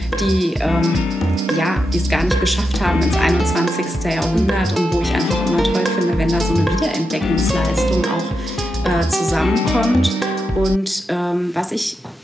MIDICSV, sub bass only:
0, 0, Header, 1, 2, 480
1, 0, Start_track
1, 0, Tempo, 545455
1, 832, Time_signature, 4, 2, 24, 8
1, 9471, End_track
2, 0, Start_track
2, 0, Title_t, "Sub bass"
2, 0, Program_c, 0, 38
2, 6, Note_on_c, 0, 34, 100
2, 93, Note_off_c, 0, 34, 0
2, 110, Note_on_c, 0, 32, 82
2, 224, Note_off_c, 0, 32, 0
2, 245, Note_on_c, 0, 39, 76
2, 333, Note_off_c, 0, 39, 0
2, 590, Note_on_c, 0, 36, 82
2, 704, Note_off_c, 0, 36, 0
2, 1071, Note_on_c, 0, 41, 88
2, 1185, Note_off_c, 0, 41, 0
2, 1551, Note_on_c, 0, 36, 86
2, 1891, Note_off_c, 0, 36, 0
2, 1930, Note_on_c, 0, 31, 105
2, 2015, Note_off_c, 0, 31, 0
2, 2032, Note_on_c, 0, 36, 85
2, 2408, Note_on_c, 0, 31, 96
2, 2421, Note_off_c, 0, 36, 0
2, 2494, Note_off_c, 0, 31, 0
2, 2513, Note_on_c, 0, 38, 88
2, 3092, Note_off_c, 0, 38, 0
2, 3846, Note_on_c, 0, 38, 106
2, 3933, Note_off_c, 0, 38, 0
2, 3949, Note_on_c, 0, 36, 84
2, 4064, Note_off_c, 0, 36, 0
2, 4086, Note_on_c, 0, 43, 75
2, 4173, Note_off_c, 0, 43, 0
2, 4432, Note_on_c, 0, 36, 83
2, 4545, Note_off_c, 0, 36, 0
2, 4912, Note_on_c, 0, 31, 87
2, 5025, Note_off_c, 0, 31, 0
2, 5393, Note_on_c, 0, 31, 82
2, 5732, Note_off_c, 0, 31, 0
2, 5769, Note_on_c, 0, 43, 104
2, 5855, Note_off_c, 0, 43, 0
2, 5873, Note_on_c, 0, 31, 82
2, 5986, Note_off_c, 0, 31, 0
2, 6486, Note_on_c, 0, 34, 97
2, 7043, Note_off_c, 0, 34, 0
2, 7688, Note_on_c, 0, 34, 104
2, 7774, Note_off_c, 0, 34, 0
2, 7790, Note_on_c, 0, 32, 88
2, 7904, Note_off_c, 0, 32, 0
2, 7926, Note_on_c, 0, 39, 80
2, 8013, Note_off_c, 0, 39, 0
2, 8271, Note_on_c, 0, 36, 85
2, 8385, Note_off_c, 0, 36, 0
2, 8751, Note_on_c, 0, 41, 94
2, 8865, Note_off_c, 0, 41, 0
2, 9231, Note_on_c, 0, 29, 92
2, 9471, Note_off_c, 0, 29, 0
2, 9471, End_track
0, 0, End_of_file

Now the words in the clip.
die ähm, ja, die es gar nicht geschafft haben ins 21. Jahrhundert mhm. und wo ich einfach immer toll finde, wenn da so eine Wiederentdeckungsleistung auch äh, zusammenkommt. Und ähm, was ich,